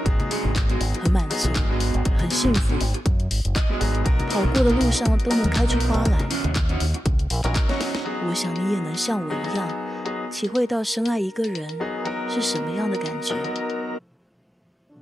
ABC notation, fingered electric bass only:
X:1
M:4/4
L:1/16
Q:"Swing 16ths" 1/4=120
K:G#m
V:1 name="Fingered electric bass" clef=bass
G,,, z2 G,,,3 G,,, z4 B,,, G,,,3 G,,, | G,,, z2 G,,,3 G,,, z F,,2 G,,, F,,, z2 G,,,2 | B,,, z2 B,,,3 B,,, z4 D,, B,,,3 B,,, | D,, z2 D,,3 D,, z C,,2 A,,, A,,, z4 |
z16 | z16 | z16 |]